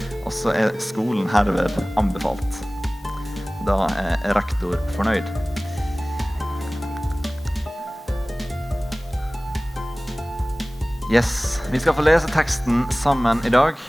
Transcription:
Already playing: F1, riser
0.00 C3 A3 F4, snare
0.11 A1 A4, closed hi-hat
0.32 F1
0.74 A#4
0.95 A4
1.34 G1 D3 A#3 G4 D5, kick, closed hi-hat
1.57 D#5, closed hi-hat
1.68 snare
1.79 G2 F5, closed hi-hat
1.89 G1
1.98 G1 D3 A#3 G4 F5, kick, closed hi-hat
2.08 D3 A#3 G4, closed hi-hat
2.21 G5, finger snap, snare, closed hi-hat
2.42 G1 G5, kick, closed hi-hat
2.63 A5, closed hi-hat
2.73 A#1
2.84 G1 A#5, finger snap, kick, snare, closed hi-hat
3.03 D3 A#3 G4 A5 C6, closed hi-hat
3.25 A#5, open hi-hat
3.34 D3 A#3 G4, snare
3.47 G2 G5 A5, closed hi-hat
3.57 G1
3.68 G1, kick, closed hi-hat
3.78 closed hi-hat
3.88 finger snap, snare, closed hi-hat
4.09 G1 A#5, kick, closed hi-hat
4.30 C6, closed hi-hat
4.41 D2
4.51 G1 A#5, kick, closed hi-hat
4.71 D2 D3 A3 F4 D5, kick, closed hi-hat
4.93 D#5, closed hi-hat
5.04 snare
5.14 F2 F5, closed hi-hat
5.34 D2 D3 A3 F4 D#5, kick, closed hi-hat
5.44 D3 A3 F4, closed hi-hat
5.56 F2 F5, finger snap, snare, closed hi-hat
5.77 D2 G5, kick, closed hi-hat
5.98 A5, closed hi-hat
6.19 D2 A5 A#5, finger snap, kick, snare, closed hi-hat
6.38 D3 A3 F4 G5 C6, closed hi-hat
6.61 A#5, open hi-hat
6.70 D3 A3 F4, snare
6.82 F5 A5, closed hi-hat
7.03 D2, kick, closed hi-hat
7.10 closed hi-hat
7.17 closed hi-hat
7.24 D5, finger snap, snare, closed hi-hat
7.45 D2 A#5, kick, closed hi-hat
7.56 snare, closed hi-hat
7.66 D#5 A5
7.87 F5
8.06 F1 C3 A3 F4 C5 D5, kick, closed hi-hat
8.29 D#5, closed hi-hat
8.40 snare
8.50 F2 F5, closed hi-hat
8.60 F1
8.69 F1 C3 A3 F4 D#5, kick, closed hi-hat
8.80 C3 A3 F4, closed hi-hat
8.92 F5, finger snap, snare, closed hi-hat
9.13 F1 G5, kick, closed hi-hat
9.34 A5, closed hi-hat
9.44 A1
9.55 F1 A5 A#5, finger snap, kick, snare, closed hi-hat
9.74 C3 A3 F4 G5 C6, closed hi-hat
9.96 A#5, open hi-hat
10.06 C3 A3 F4, snare
10.18 F2 F5 A5, closed hi-hat
10.28 F1
10.39 F1, kick, closed hi-hat
10.49 closed hi-hat
10.60 finger snap, snare, closed hi-hat
10.81 F1 A#5, kick, closed hi-hat
11.02 C6, closed hi-hat
11.12 C2
11.23 F1 A#5, kick, closed hi-hat
11.42 F1 C3 A3 F4 D5, kick, closed hi-hat
11.64 D#5, closed hi-hat
11.75 snare
11.86 A1 F5, closed hi-hat
12.05 F1 C3 A3 F4 D#5, kick, closed hi-hat
12.15 C3 A3 F4, closed hi-hat
12.28 A1 F5, finger snap, snare, closed hi-hat
12.49 F1 G5, kick, closed hi-hat
12.70 A5, closed hi-hat
12.91 F1 A5 A#5, finger snap, kick, snare, closed hi-hat
13.10 C3 A3 F4 G5 C6, closed hi-hat
13.32 A#5, open hi-hat
13.41 C3 A3 F4, snare
13.53 F5 A5, closed hi-hat

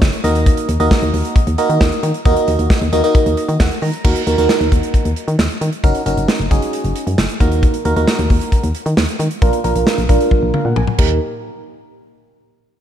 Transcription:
Already playing: C#4 D#4 F#4 A#4 C#5
0.02 F#1, kick, snare
0.13 closed hi-hat
0.24 D#2 A#3 D#4 F#4 A#4 D#5, closed hi-hat
0.35 closed hi-hat
0.46 kick, closed hi-hat
0.57 closed hi-hat
0.69 D#2, closed hi-hat
0.80 D#2 A#3 D#4 F#4 A#4 D#5, closed hi-hat
0.91 kick, snare
1.02 D#2, closed hi-hat
1.14 D#2, open hi-hat
1.25 closed hi-hat
1.36 kick, closed hi-hat
1.47 D#2, closed hi-hat
1.58 A#3 D#4 F#4 A#4 D#5, closed hi-hat
1.70 D#3, closed hi-hat
1.81 D#2, kick, snare
1.92 closed hi-hat
2.03 D#3, closed hi-hat
2.14 closed hi-hat
2.25 D#2 A#3 D#4 F#4 A#4 D#5, kick, closed hi-hat
2.36 closed hi-hat
2.48 D#2, closed hi-hat
2.59 D#2, closed hi-hat
2.70 kick, snare
2.81 D#2, closed hi-hat
2.93 D#2 A#3 D#4 F#4 A#4 D#5, closed hi-hat
3.04 A#3 D#4 F#4 A#4 D#5, closed hi-hat
3.15 kick, closed hi-hat
3.26 D#2, closed hi-hat
3.37 D#5, closed hi-hat
3.49 D#3, closed hi-hat
3.60 D#2 F#5, kick, snare
3.71 closed hi-hat
3.82 D#3 A#5, open hi-hat
3.93 closed hi-hat
4.05 D#2 A#3 D#4 F#4 A#4, kick, crash
4.16 closed hi-hat
4.27 D#2 A#3 D#4 F#4 A#4, closed hi-hat
4.38 D#2 A#3 D#4 F#4 A#4, closed hi-hat
4.49 snare
4.60 D#2, closed hi-hat
4.72 D#2, kick, closed hi-hat
4.83 closed hi-hat
4.94 kick, closed hi-hat
5.05 D#2, closed hi-hat
5.16 closed hi-hat
5.28 D#3, closed hi-hat
5.39 D#2, snare
5.50 closed hi-hat
5.61 D#3, closed hi-hat
5.73 closed hi-hat
5.84 F#1 C#4 D#4 F#4 A#4, kick, closed hi-hat
5.95 closed hi-hat
6.06 F#1 C#4 D#4 F#4 A#4, closed hi-hat
6.17 F#1, closed hi-hat
6.28 snare
6.40 F#1, closed hi-hat
6.51 F#1 C#4 D#4 F#4 G#4, kick, closed hi-hat
6.62 closed hi-hat
6.73 closed hi-hat
6.84 F#1, closed hi-hat
6.96 closed hi-hat
7.07 F#2, closed hi-hat
7.18 F#1, snare
7.29 closed hi-hat
7.40 D#2 A#3 D#4 F#4 A#4, kick, closed hi-hat
7.52 closed hi-hat
7.63 kick, closed hi-hat
7.74 closed hi-hat
7.85 D#2 A#3 D#4 F#4 A#4, closed hi-hat
7.96 D#2 A#3 D#4 F#4 A#4, closed hi-hat
8.08 snare
8.19 D#2, closed hi-hat
8.30 D#2, kick, open hi-hat
8.41 closed hi-hat
8.52 kick, closed hi-hat
8.63 D#2, closed hi-hat
8.75 closed hi-hat
8.86 D#3, closed hi-hat
8.97 D#2, snare
9.08 closed hi-hat
9.20 D#3, closed hi-hat
9.31 closed hi-hat
9.42 A#1 A#3 D4 F4 A#4, kick, closed hi-hat
9.53 closed hi-hat
9.64 A#1 A#3 D4 F4 A#4, closed hi-hat
9.76 A#1, closed hi-hat
9.87 snare
9.98 A#1, closed hi-hat
10.09 A#1 A#3 D4 F4 A#4, kick, closed hi-hat
10.20 closed hi-hat
10.31 kick, high tom
10.43 A#1
10.54 F5, mid tom
10.65 A#2 F#5
10.76 A#1 G#5, mid tom
10.87 mid tom
10.99 D#2 A#3 D#4 G4 A#4, kick, crash

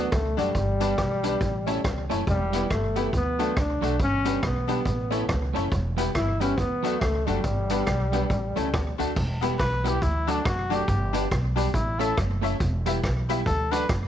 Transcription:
Already playing: B3
0.12 C#2 A3, kick, cross-stick, closed hi-hat
0.37 F#1 F#3 G3 A3 D4 F#4 A4 D5, closed hi-hat
0.55 G1, kick, closed hi-hat
0.80 G3 B3 D4 G4 B4 D5, closed hi-hat
0.98 B1, kick, cross-stick, closed hi-hat
1.23 G3 B3 D4 G4 B4 D5, closed hi-hat
1.41 A1, kick, closed hi-hat
1.67 A3 C#4 E4 A4 C#5, closed hi-hat
1.84 C#2 A4 C#5, kick, cross-stick, closed hi-hat
2.10 F#1 A3 C#4 E4 A4 C#5, closed hi-hat
2.27 E1 G3, kick, closed hi-hat
2.52 G3 B3 E4 G4 B4, closed hi-hat
2.70 G1 A3, kick, cross-stick, closed hi-hat
2.96 G3 B3 E4 G4 B4, closed hi-hat
3.13 D2 B3, kick, closed hi-hat
3.39 F#3 A3 D4 F#4 A4, closed hi-hat
3.57 C#2 D4, kick, cross-stick, closed hi-hat
3.81 B1 F#3 A3 D4 F#4 A4, closed hi-hat
4.00 G1 C#4, kick, closed hi-hat
4.25 G3 B3 D4 G4 B4, closed hi-hat
4.43 B1 B3, kick, cross-stick, closed hi-hat
4.68 G3 B3 D4 G4 B4, closed hi-hat
4.85 A1, kick, closed hi-hat
5.11 A3 C#4 E4 A4 C#5, closed hi-hat
5.29 C#2 A4 C#5, kick, cross-stick, closed hi-hat
5.53 F#1 A3 C#4 E4 A4 C#5, closed hi-hat
5.72 E1, kick, closed hi-hat
5.97 G3 B3 E4 G4 B4, closed hi-hat
6.15 G1 E4, kick, cross-stick, closed hi-hat
6.40 G3 B3 C#4 E4 G4 B4, closed hi-hat
6.58 D2 B3, kick, closed hi-hat
6.83 F#3 A3 D4 F#4 A4, closed hi-hat
7.00 C#2 A3, kick, cross-stick, closed hi-hat
7.26 F#1 F#3 G3 A3 D4 F#4 A4, closed hi-hat
7.44 G1, kick, closed hi-hat
7.70 G3 B3 D4 G4 B4, closed hi-hat
7.87 B1, kick, cross-stick, closed hi-hat
8.12 G3 B3 D4 G4 B4, closed hi-hat
8.30 A1, kick, closed hi-hat
8.56 C#2 A3 C#4 E4 A4, closed hi-hat
8.73 D2 F#4 A4, kick, cross-stick, closed hi-hat
8.98 D2 A3 D4 F#4 A4, closed hi-hat
9.16 E1, kick, crash
9.41 G3 B3 E4 G4 B4, closed hi-hat
9.59 B1 B4, kick, cross-stick, closed hi-hat
9.84 G3 B3 E4 G4 B4, closed hi-hat
10.02 D2 E4, kick, closed hi-hat
10.27 F#3 A3 D4 F#4 A4 D5, closed hi-hat
10.31 D4
10.44 F#1 F#4, muted clean electric guitar stroke, kick, cross-stick, closed hi-hat
10.70 F#3 A3 D4 F#4 A4 D5, closed hi-hat
10.75 G4
10.88 G1, kick, closed hi-hat
11.13 G3 B3 D4 G4 B4 D5, closed hi-hat
11.31 B1, kick, cross-stick, closed hi-hat
11.56 G3 B3 D4 G4 B4 D5, closed hi-hat
11.74 A1 E4, kick, closed hi-hat
11.99 A3 C#4 E4 A4 C#5 E5, closed hi-hat
12.17 F#1 C#5 E5, kick, cross-stick, closed hi-hat
12.41 A3 C#4 E4 A4 C#5 E5, closed hi-hat
12.60 E1, kick, closed hi-hat
12.86 G3 B3 E4 G4 B4 E5, closed hi-hat
13.03 B1, kick, cross-stick, closed hi-hat
13.29 G3 B3 E4 G4 B4 E5, closed hi-hat
13.46 D2 A4, kick, closed hi-hat
13.71 F#3 A3 D4 F#4 A4 B4 D5, closed hi-hat
13.89 F#1, muted clean electric guitar stroke, kick, cross-stick, closed hi-hat

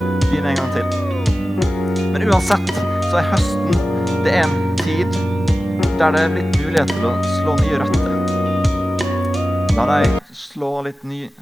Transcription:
Already playing: F#2 F#3 B3 C#4 D#4 F4 G#4 B4
0.21 A#4, kick, closed hi-hat
0.56 B3 D#5, cross-stick, closed hi-hat
0.92 D#4, closed hi-hat
1.11 F4
1.26 G2 B3, kick, closed hi-hat
1.58 F#3 F4
1.62 F#2 F#3 G#4, kick, closed hi-hat
1.67 A#4
1.96 F4, closed hi-hat
2.32 F#4, kick, closed hi-hat
2.50 G#4
2.67 A#3 D#5, cross-stick, closed hi-hat
3.02 F4, closed hi-hat
3.37 G2 A#3 C#5, kick, closed hi-hat
3.69 A#2 F3 F4, kick, closed hi-hat
3.74 F#2 G#4 A#4
3.78 D5
4.07 D4, closed hi-hat
4.43 A#4, closed hi-hat
4.78 F3 A#4, cross-stick, closed hi-hat
5.13 D4, closed hi-hat
5.48 G2 A#3, kick, closed hi-hat
5.79 F#3 C#4
5.83 F#2 F#3 F4 G#4, kick, closed hi-hat
5.88 A#4
6.17 C#4, closed hi-hat
6.53 F#4, kick, closed hi-hat
6.71 G#4
6.88 A#3 D#5, cross-stick, closed hi-hat
7.23 C#4, closed hi-hat
7.58 G2 A#3, kick, closed hi-hat
7.63 C#5
7.90 F#3 C#4 D#4, kick, closed hi-hat
7.95 F#2 B3 F4 A#4 D#5
8.28 D#4, closed hi-hat
8.46 F4
8.64 A#4, kick, closed hi-hat
8.98 B3 C#5, cross-stick, closed hi-hat
9.34 F4 D#5, closed hi-hat
9.69 G2 B3 D#5, kick, closed hi-hat
10.01 F#3 A#3 F4, kick, closed hi-hat
10.05 F#2 A#3 F4 G#4 A#4
10.10 A#4

